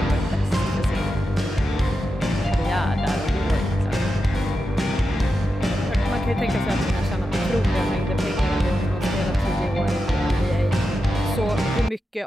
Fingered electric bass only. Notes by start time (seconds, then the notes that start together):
0.01 G1
0.10 G1
0.20 G1
0.31 G1
0.52 A#1
0.62 G1
0.72 G1
0.84 G1
1.15 G1
1.26 G1
1.58 D2
1.79 G1
1.91 G1
2.01 G1
2.23 A#1
2.33 G1
2.44 G1
2.53 G1
2.86 G1
2.96 G1
3.29 D2
3.50 G1
3.61 G1
3.71 G1
3.93 A#1
4.03 G1
4.14 G1
4.24 G1
4.56 G1
4.67 G1
4.77 C2
4.99 A#1
5.09 D2
5.21 G1
5.31 G1
5.42 G1
5.63 A#1
5.73 G1
5.83 G1
5.95 G1
6.26 G1
6.36 G1
6.47 C2
6.68 A#1
6.79 D2
6.90 G1
7.00 G1
7.12 G1
7.33 A#1
7.43 G1
7.54 G1
7.65 G1
7.97 G1
8.07 G1
8.39 D2
8.60 G1
8.71 G1
8.82 G1
9.03 A#1
9.14 G1
9.25 G1
9.35 G1
9.67 G1
9.77 G1
10.09 D2
10.30 G1
10.41 G1
10.51 G1
10.72 A#1
10.83 G1
10.94 G1
11.04 G1
11.37 G1
11.47 G1
11.57 C2
11.79 A#1